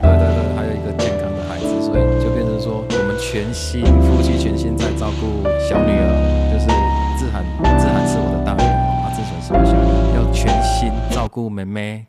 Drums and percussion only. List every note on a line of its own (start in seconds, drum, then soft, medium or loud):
0.04 brush sweep soft
0.99 brush sweep soft
0.99 snare soft
0.99 hi-hat pedal soft
1.95 brush sweep soft
2.90 brush sweep soft
2.90 snare soft
2.90 hi-hat pedal soft
3.85 brush sweep soft
3.85 snare soft
4.80 brush sweep soft
4.80 snare soft
4.80 hi-hat pedal soft
5.74 brush sweep soft
6.68 brush sweep soft
6.68 snare soft
6.68 hi-hat pedal soft
7.65 brush sweep soft
7.65 snare soft
8.58 brush sweep soft
8.58 snare soft
8.58 hi-hat pedal soft
9.53 brush sweep soft
10.47 brush sweep soft
10.47 snare soft
10.47 hi-hat pedal soft
11.10 snare soft